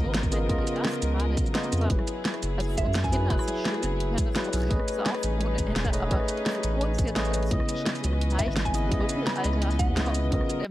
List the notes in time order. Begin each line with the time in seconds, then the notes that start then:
Already playing: C#3 F3 B3 F4 A#4 D#5
0.06 G#1
0.14 snare, closed hi-hat
0.23 kick, shaker
0.31 C#3 B3 F4 A#4 D#5, open hi-hat, shaker
0.48 C#2 C#3 B3 F4 A#4 D#5, kick, closed hi-hat
0.58 cross-stick
0.67 closed hi-hat, shaker
0.76 closed hi-hat
0.84 snare, closed hi-hat
0.93 cross-stick, closed hi-hat
1.02 C#2, closed hi-hat, shaker
1.20 closed hi-hat
1.37 kick, closed hi-hat, shaker
1.46 shaker
1.54 C#3 B3 F4 A#4 D#5, snare, closed hi-hat
1.64 shaker
1.72 F2, cross-stick, open hi-hat, shaker
1.81 closed hi-hat
1.88 F#1 F#3 B3 E4 G#4 B4, kick, closed hi-hat
1.99 cross-stick
2.07 closed hi-hat, shaker
2.25 snare, closed hi-hat
2.34 cross-stick, closed hi-hat
2.42 F#1, closed hi-hat, shaker
2.60 closed hi-hat
2.77 F#1 E5, kick, closed hi-hat, shaker
2.86 F#2
2.95 snare, closed hi-hat
3.04 G#5, kick, shaker
3.12 F#3 E4 G#4 B4, open hi-hat, shaker
3.28 F#1 F#3 E4 G#4 B4 B5, kick, closed hi-hat
3.39 B5, cross-stick
3.48 closed hi-hat, shaker
3.65 snare, closed hi-hat
3.74 cross-stick, closed hi-hat
3.83 F#1, closed hi-hat, shaker
4.00 closed hi-hat
4.18 kick, closed hi-hat, shaker
4.34 F#3 E4 G#4 B4, snare, closed hi-hat
4.44 shaker
4.53 B1, cross-stick, open hi-hat, shaker
4.69 A1 A3 C#4 D#4 G#4 B4 C#5 D#5, kick, closed hi-hat
4.79 cross-stick
4.88 closed hi-hat, shaker
5.06 snare, closed hi-hat
5.14 cross-stick, closed hi-hat
5.23 A1, closed hi-hat, shaker
5.41 closed hi-hat
5.58 A1, kick, closed hi-hat, shaker
5.67 E1
5.76 snare, closed hi-hat
5.85 kick, shaker
5.92 A3 G#4 B4 C#5 D#5, open hi-hat, shaker
6.09 A1 A3 G#4 B4 C#5 D#5, kick, closed hi-hat
6.20 cross-stick
6.28 closed hi-hat, shaker
6.37 closed hi-hat
6.46 snare, closed hi-hat
6.55 cross-stick, closed hi-hat
6.63 A1, closed hi-hat, shaker
6.81 closed hi-hat
6.99 A1, kick, closed hi-hat, shaker
7.07 shaker
7.15 A3 G#4 B4 C#5 D#5, snare, closed hi-hat
7.25 shaker
7.34 cross-stick, open hi-hat, shaker
7.43 closed hi-hat
7.49 C#2 C#3 E3 B3 C#4 E4 B4 D#5, kick, closed hi-hat
7.60 cross-stick
7.69 closed hi-hat, shaker
7.86 snare, closed hi-hat
7.95 closed hi-hat, shaker
8.04 C#2, closed hi-hat, shaker
8.13 cross-stick
8.21 closed hi-hat
8.30 shaker
8.39 C#2 E5, kick, closed hi-hat, shaker
8.48 G#1, cross-stick
8.56 snare, closed hi-hat
8.65 G#5, kick, shaker
8.73 C#3 B3 E4 D#5, open hi-hat, shaker
8.90 C#2 C#3 B3 E4 D#5, kick, closed hi-hat
9.00 cross-stick
9.09 closed hi-hat, shaker
9.27 B5, snare, closed hi-hat
9.36 closed hi-hat, shaker
9.44 C#2, closed hi-hat, shaker
9.53 cross-stick
9.62 closed hi-hat
9.71 shaker
9.79 F#5, kick, closed hi-hat, shaker
9.88 E2
9.96 C#2 C#3 B3 E4 D#5, snare, closed hi-hat
10.06 snare, shaker
10.14 open hi-hat, shaker
10.30 C#2 C#3 F3 B3 F4 A#4 D#5, kick, closed hi-hat
10.41 cross-stick
10.50 closed hi-hat, shaker